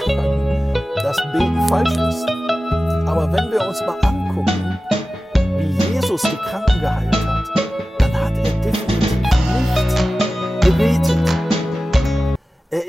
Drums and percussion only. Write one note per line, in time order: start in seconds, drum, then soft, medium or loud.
4.03 kick medium
4.03 closed hi-hat soft
4.47 snare medium
4.47 closed hi-hat soft
4.91 snare medium
4.91 closed hi-hat soft
5.35 kick medium
5.35 closed hi-hat medium
5.79 snare medium
5.79 closed hi-hat medium
6.24 snare medium
6.24 closed hi-hat medium
6.67 kick loud
6.67 closed hi-hat medium
7.12 snare medium
7.12 closed hi-hat medium
7.56 snare medium
7.56 closed hi-hat medium
7.99 kick loud
7.99 closed hi-hat soft
8.44 snare soft
8.73 snare medium
8.88 snare medium
9.02 snare medium
9.32 kick loud
9.32 clap medium
9.32 crash loud
9.76 clap soft
9.76 closed hi-hat medium
9.86 clap soft
9.97 clap medium
10.19 snare medium
10.19 closed hi-hat medium
10.63 kick loud
10.63 clap medium
10.63 closed hi-hat medium
11.07 clap soft
11.07 closed hi-hat medium
11.18 clap soft
11.28 clap medium
11.50 snare medium
11.50 closed hi-hat medium
11.94 kick loud
11.94 clap medium
11.94 closed hi-hat medium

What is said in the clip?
sagen, dass Beten falsch ist. Aber wenn wir uns mal angucken, wie Jesus die Kranken geheilt hat, dann hat er definitiv nicht gebetet. Er